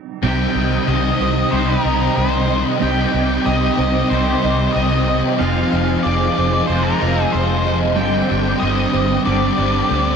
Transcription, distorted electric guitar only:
0.22 0.87 C3 loud
0.22 0.58 G3 loud
0.22 0.55 C4 loud
0.56 0.89 G3 medium
0.56 0.91 C4 medium
0.88 1.51 C3 medium
0.88 1.22 G3 medium
0.88 1.19 C4 medium
1.20 1.52 G3 medium
1.20 1.54 C4 medium
1.52 2.15 C3 medium
1.52 1.86 G3 medium
1.52 1.84 C4 loud
1.84 2.17 G3 medium
1.84 2.19 C4 medium
2.16 2.79 C3 medium
2.16 2.50 G3 medium
2.16 2.47 C4 medium
2.47 2.81 G3 medium
2.47 2.84 C4 medium
2.80 3.44 C3 loud
2.80 3.15 G3 loud
2.80 3.13 C4 loud
3.13 3.45 G3 medium
3.13 3.47 C4 medium
3.45 4.08 C3 medium
3.45 3.79 G3 medium
3.45 3.77 C4 medium
3.77 4.10 G3 medium
3.77 4.12 C4 medium
4.09 4.72 C3 loud
4.09 4.43 G3 loud
4.09 4.41 C4 loud
4.42 4.74 G3 medium
4.42 4.77 C4 medium
4.74 5.37 C3 medium
4.74 5.08 G3 medium
4.74 5.06 C4 medium
5.07 5.39 G3 medium
5.07 8.01 C4 medium
5.38 6.02 F2 loud
5.38 5.73 C3 loud
5.38 5.69 F3 loud
5.70 6.04 C3 medium
5.70 6.06 F3 medium
6.04 6.66 F2 medium
6.04 6.37 C3 medium
6.04 6.34 F3 medium
6.35 6.67 C3 medium
6.35 6.69 F3 medium
6.67 7.30 F2 loud
6.67 7.01 C3 loud
6.67 6.98 F3 loud
6.99 7.32 C3 medium
6.99 7.33 F3 medium
7.31 7.95 F2 medium
7.31 7.66 C3 medium
7.31 7.63 F3 medium
7.64 7.96 C3 medium
7.64 7.95 F3 medium
7.96 8.59 G2 loud
7.96 8.30 D3 loud
7.96 8.27 G3 loud
8.28 8.60 D3 medium
8.28 8.62 G3 medium
8.60 9.24 G2 medium
8.60 8.93 D3 medium
8.60 8.91 G3 medium
8.92 9.25 D3 medium
8.92 9.27 G3 medium
9.25 9.89 G2 medium
9.25 9.59 D3 medium
9.25 9.57 G3 loud
9.57 9.91 D3 medium
9.57 9.93 G3 medium
9.90 10.15 G2 medium
9.90 10.15 D3 medium
9.90 10.15 G3 medium

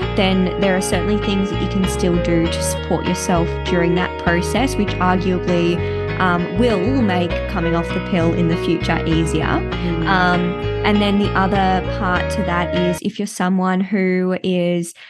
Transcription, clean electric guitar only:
0.01 0.32 A#2 medium
0.01 0.32 D3 medium
0.01 0.32 F3 medium
0.01 0.32 A#3 medium
0.01 0.31 D4 medium
0.01 0.30 G#4 medium
0.31 0.61 F3 soft
0.31 0.61 A#3 soft
0.31 0.62 D4 soft
0.31 0.62 G#4 medium
0.62 0.92 A#2 medium
0.62 0.92 D3 medium
0.62 0.93 F3 medium
0.62 0.93 A#3 medium
0.62 0.92 D4 medium
0.62 0.91 G#4 medium
0.92 1.21 F3 soft
0.92 1.21 A#3 soft
0.92 1.22 D4 soft
0.92 1.23 G#4 medium
1.22 1.53 F3 medium
1.22 1.53 A#3 medium
1.22 1.52 D4 medium
1.22 1.51 G#4 medium
1.53 1.82 F3 soft
1.53 1.83 A#3 medium
1.53 1.83 D4 medium
1.53 1.83 G#4 medium
1.83 2.13 A#2 medium
1.83 2.14 D3 medium
1.83 2.14 F3 medium
1.83 2.14 A#3 medium
1.83 2.13 D4 medium
1.83 2.12 G#4 medium
2.14 2.45 F3 soft
2.14 2.45 A#3 soft
2.14 2.44 D4 soft
2.14 2.44 G#4 medium
2.45 2.75 D#3 medium
2.45 2.75 F#3 medium
2.45 2.75 C#4 medium
2.45 2.74 D#4 medium
2.45 2.73 A#4 medium
2.74 3.05 C#4 soft
2.74 3.05 D#4 soft
2.74 3.05 A#4 medium
3.05 3.35 D#3 medium
3.05 3.36 F#3 medium
3.05 3.36 C#4 medium
3.05 3.35 D#4 medium
3.05 3.34 A#4 medium
3.35 3.65 C#4 soft
3.35 3.66 D#4 soft
3.35 3.66 A#4 soft
3.65 3.96 F#3 medium
3.65 3.96 C#4 medium
3.65 3.96 D#4 medium
3.65 3.95 A#4 medium
3.96 4.26 C#4 soft
3.96 4.27 D#4 soft
3.96 4.26 A#4 medium
4.27 4.57 D#3 medium
4.27 4.57 F#3 medium
4.27 4.57 C#4 medium
4.27 4.56 D#4 medium
4.27 4.57 A#4 medium
4.57 4.87 F#3 soft
4.57 4.87 B3 soft
4.57 4.87 D#4 medium
4.87 5.17 G#2 medium
4.87 5.18 D#3 medium
4.87 5.18 F#3 medium
4.87 5.17 B3 medium
4.87 5.16 D#4 medium
5.17 5.47 F#3 soft
5.17 5.47 B3 soft
5.17 5.47 D#4 soft
5.47 5.78 G#2 medium
5.47 5.78 D#3 medium
5.47 5.78 F#3 medium
5.47 5.78 B3 medium
5.47 5.77 D#4 medium
5.78 6.08 F#3 soft
5.78 6.09 B3 soft
5.78 6.08 D#4 medium
6.08 6.38 D#3 medium
6.08 6.39 F#3 medium
6.08 6.39 B3 medium
6.08 6.37 D#4 medium
6.39 6.68 F#3 soft
6.39 6.69 B3 soft
6.39 6.69 D#4 medium
6.68 6.99 G#2 medium
6.68 7.00 D#3 medium
6.68 7.00 F#3 medium
6.68 7.00 B3 medium
6.68 6.99 D#4 medium
7.00 7.29 F#3 soft
7.00 7.30 B3 soft
7.00 7.30 D#4 soft
7.30 7.60 B2 medium
7.30 7.60 F#3 medium
7.30 7.61 A#3 medium
7.30 7.58 D#4 medium
7.60 7.89 F#3 soft
7.60 7.90 D#4 soft
7.89 8.20 B2 medium
7.89 8.21 F#3 medium
7.89 8.18 D#4 medium
8.20 8.50 F#3 soft
8.20 8.51 A#3 soft
8.20 8.51 D#4 medium
8.51 8.81 F#3 medium
8.51 8.80 A#3 medium
8.51 8.79 D#4 medium
8.80 9.10 F#3 soft
8.80 9.11 A#3 soft
8.80 9.11 D#4 soft
9.11 9.42 B2 medium
9.11 9.42 F#3 medium
9.11 9.42 A#3 medium
9.11 9.40 D#4 medium
9.41 9.72 F#3 soft
9.41 9.71 A#3 soft
9.41 9.72 D#4 soft
9.71 10.02 A#2 medium
9.71 10.03 D3 medium
9.71 10.03 F3 medium
9.71 10.02 A#3 medium
9.71 10.01 D4 medium
9.71 10.01 G#4 medium
10.02 10.32 F3 soft
10.02 10.33 A#3 soft
10.02 10.33 D4 soft
10.02 10.33 G#4 soft
10.33 10.63 A#2 medium
10.33 10.64 D3 medium
10.33 10.63 F3 medium
10.33 10.62 A#3 medium
10.33 10.62 D4 medium
10.33 10.61 G#4 medium
10.62 10.92 F3 soft
10.62 10.93 A#3 medium
10.62 10.94 D4 medium
10.62 10.93 G#4 medium
10.93 11.24 F3 medium
10.93 11.24 A#3 medium
10.93 11.23 D4 medium
10.93 11.23 G#4 medium
11.24 11.53 F3 medium
11.24 11.54 A#3 soft
11.24 11.54 D4 medium
11.24 11.54 G#4 medium
11.54 11.85 A#2 medium
11.54 11.85 D3 medium
11.54 11.85 F3 medium
11.54 11.84 A#3 medium
11.54 11.84 D4 medium
11.54 11.83 G#4 medium
11.84 12.15 F3 soft
11.84 12.15 A#3 soft
11.84 12.15 D4 soft
11.84 12.15 G#4 medium
12.15 12.45 D#3 medium
12.15 12.46 F#3 medium
12.15 12.46 C#4 medium
12.15 12.45 D#4 medium
12.15 12.43 A#4 medium
12.44 12.75 C#4 soft
12.44 12.75 D#4 soft
12.44 12.75 A#4 soft
12.75 12.98 D#3 medium
12.75 12.98 F#3 medium
12.75 12.98 C#4 medium
12.75 12.98 D#4 medium
12.75 12.98 A#4 medium

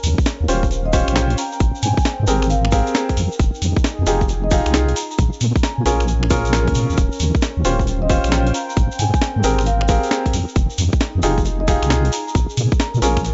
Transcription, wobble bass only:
0.04 0.16 D#2 medium
0.41 0.47 D#2 medium
0.48 1.03 D#1 loud
1.08 1.36 A#1 medium
1.60 1.72 G#1 loud
1.83 1.95 G#2 medium
2.20 2.26 G#2 loud
2.28 2.82 G#1 loud
3.17 3.29 F2 medium
3.40 3.51 F1 loud
3.62 3.74 F2 medium
3.99 4.05 F2 loud
4.07 4.62 F1 loud
4.66 4.94 C2 medium
5.19 5.30 A#1 loud
5.41 5.53 A#2 medium
5.78 5.84 A#2 medium
5.86 6.69 A#1 loud
6.68 6.74 D#2 medium
6.75 6.87 A#2 medium
6.90 6.96 D#2 medium
6.98 7.10 D#1 loud
7.20 7.32 D#2 medium
7.57 7.63 D#2 loud
7.65 8.20 D#1 loud
8.24 8.52 A#1 medium
8.77 8.89 G#1 loud
8.99 9.11 G#2 medium
9.36 9.42 G#2 loud
9.44 9.99 G#1 loud
10.34 10.45 F2 medium
10.56 10.68 F1 loud
10.78 10.90 F2 medium
11.15 11.22 F2 loud
11.23 11.78 F1 loud
11.82 12.10 C2 medium
12.35 12.47 A#1 loud
12.57 12.69 A#2 medium
12.94 13.01 A#2 loud
13.02 13.33 A#1 loud

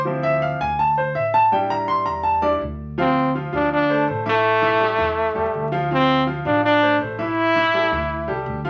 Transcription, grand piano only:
0.05 0.57 F3 medium
0.05 0.58 C4 medium
0.05 0.58 E4 medium
0.23 0.41 E5 loud
0.42 0.60 F5 medium
0.61 0.78 G#5 loud
0.79 0.97 A5 loud
0.98 1.15 C5 medium
1.15 1.33 E5 medium
1.34 1.52 A5 loud
1.52 2.40 G3 medium
1.52 2.41 D4 soft
1.52 2.41 E4 medium
1.52 1.70 G5 medium
1.70 1.88 A#5 loud
1.88 2.06 C6 loud
2.06 2.24 A#5 medium
2.23 2.42 A5 medium
2.42 2.59 G3 soft
2.42 2.59 D4 soft
2.42 2.59 E4 medium
2.42 2.53 D5 loud
2.98 3.28 F3 medium
2.98 3.28 F4 medium
2.98 3.28 F5 medium
3.35 3.50 F3 medium
3.35 3.50 F4 medium
3.35 3.50 F5 medium
3.53 3.83 F3 medium
3.53 3.83 F4 medium
3.53 3.83 F5 medium
3.89 4.04 A3 medium
3.89 4.04 A4 medium
3.89 4.05 C5 medium
4.08 4.23 A3 medium
4.08 4.23 A4 medium
4.08 4.23 C5 medium
4.26 4.56 E3 medium
4.26 4.56 E4 loud
4.26 4.56 E5 medium
4.62 4.77 E3 loud
4.62 4.77 E4 medium
4.62 4.78 E5 loud
4.80 4.95 G3 medium
4.80 4.96 G4 medium
4.80 4.96 A4 medium
4.98 5.28 E3 medium
4.98 5.29 E4 medium
4.98 5.29 E5 medium
5.34 5.65 G3 medium
5.34 5.65 G4 medium
5.34 5.65 A4 medium
5.72 5.87 F3 loud
5.72 5.87 F4 loud
5.72 5.87 F5 loud
5.91 6.21 F3 medium
5.91 6.20 F4 medium
5.91 6.21 F5 medium
6.26 6.42 F3 medium
6.26 6.42 F4 medium
6.26 6.42 F5 medium
6.45 6.75 F3 medium
6.45 6.75 F4 medium
6.45 6.76 F5 medium
6.82 6.97 A3 medium
6.82 6.97 A4 medium
6.82 6.97 C5 medium
7.00 7.15 A3 medium
7.00 7.15 A4 medium
7.00 7.16 C5 medium
7.19 7.48 E3 medium
7.19 7.48 E4 medium
7.19 7.49 E5 medium
7.56 7.70 E3 loud
7.56 7.70 E4 loud
7.56 7.71 E5 medium
7.74 7.88 G3 medium
7.74 7.89 G4 medium
7.74 7.89 A4 medium
7.92 8.22 E3 medium
7.92 8.22 E4 medium
7.92 8.22 E5 medium
8.28 8.58 G3 medium
8.28 8.58 G4 medium
8.28 8.58 A4 medium
8.64 8.70 F3 loud
8.64 8.70 F4 medium
8.64 8.70 F5 loud

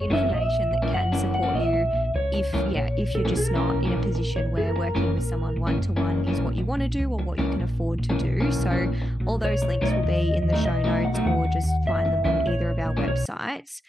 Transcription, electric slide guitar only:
0.00 0.13 C#5 medium
0.13 0.33 E5 medium
0.34 0.94 E5 medium
0.94 1.33 F#5 loud
1.34 1.53 F#5 medium
1.55 2.11 E5 medium
2.16 3.11 C#5 medium
3.15 3.35 A4 medium
3.37 4.39 A#4 medium
4.36 4.42 C#5 medium
4.58 5.53 A#4 medium
9.44 9.83 C#5 medium
9.83 10.64 D#5 medium
10.66 11.05 D#5 medium
11.05 11.26 F#5 medium
11.27 11.87 F#5 medium
11.87 12.24 E5 medium
12.25 12.45 E5 medium
12.47 13.06 C#5 medium
13.08 13.26 C#5 medium

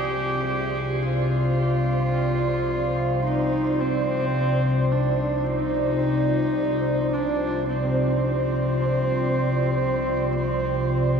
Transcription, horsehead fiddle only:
0.00 1.04 G4 loud
1.02 3.25 F4 loud
3.25 3.82 D#4 loud
3.80 4.93 C4 loud
4.91 5.48 D4 medium
5.47 7.15 D#4 loud
7.13 7.68 D4 medium
7.69 11.19 C4 medium

